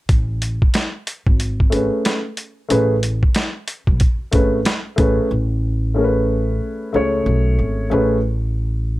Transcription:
0.09 0.58 A1 medium
0.09 kick loud
0.09 closed hi-hat medium
0.42 closed hi-hat medium
0.62 kick medium
0.74 snare loud
0.74 closed hi-hat medium
1.07 closed hi-hat medium
1.26 1.88 G#1 medium
1.26 kick medium
1.40 closed hi-hat medium
1.60 kick medium
1.70 2.19 A3 medium
1.70 2.20 C#4 medium
1.70 2.21 G#4 medium
1.70 2.21 B4 medium
1.70 closed hi-hat medium
2.05 snare medium
2.05 closed hi-hat medium
2.37 closed hi-hat medium
2.69 3.19 A1 medium
2.69 2.94 A3 medium
2.69 2.95 C#4 medium
2.69 2.95 G#4 medium
2.69 2.96 B4 medium
2.69 closed hi-hat medium
3.03 closed hi-hat medium
3.23 kick medium
3.35 snare loud
3.35 closed hi-hat medium
3.68 closed hi-hat medium
3.87 3.99 B1 medium
3.87 kick medium
4.00 kick medium
4.00 closed hi-hat medium
4.31 4.63 G#1 medium
4.31 4.57 A3 medium
4.31 4.58 C#4 medium
4.31 4.58 G#4 medium
4.31 4.59 B4 medium
4.31 kick medium
4.31 closed hi-hat medium
4.65 snare loud
4.65 closed hi-hat medium
4.96 5.16 A1 loud
4.96 5.27 A3 medium
4.96 5.27 C#4 medium
4.96 5.28 G#4 medium
4.96 5.28 B4 medium
4.96 kick loud
4.96 closed hi-hat medium
5.31 6.57 A1 medium
5.94 6.88 A3 medium
5.94 6.88 C#4 medium
5.94 6.89 G#4 medium
5.94 6.05 A#4 medium
6.04 6.93 B4 medium
6.93 7.24 C#2 medium
6.93 7.86 A3 medium
6.93 7.86 C#4 medium
6.93 7.87 G#4 medium
6.93 7.87 C#5 medium
7.26 7.56 B1 loud
7.59 7.88 G#1 medium
7.90 9.00 A1 loud
7.90 8.16 A3 medium
7.90 8.16 C#4 medium
7.90 8.17 G#4 medium
7.90 8.17 B4 medium

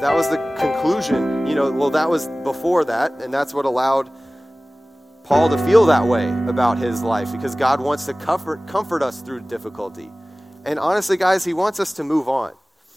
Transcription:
0.00 1.12 B4 medium
0.00 0.59 G5 medium
0.09 0.56 G4 medium
0.09 0.61 E5 medium
0.59 4.20 C5 medium
0.59 4.19 G5 medium
1.11 2.60 G3 soft
1.11 2.60 C4 soft
1.11 2.60 E4 soft
5.31 9.74 G2 medium
5.31 9.71 G3 soft
5.31 9.73 B3 soft
5.35 9.76 F#4 medium

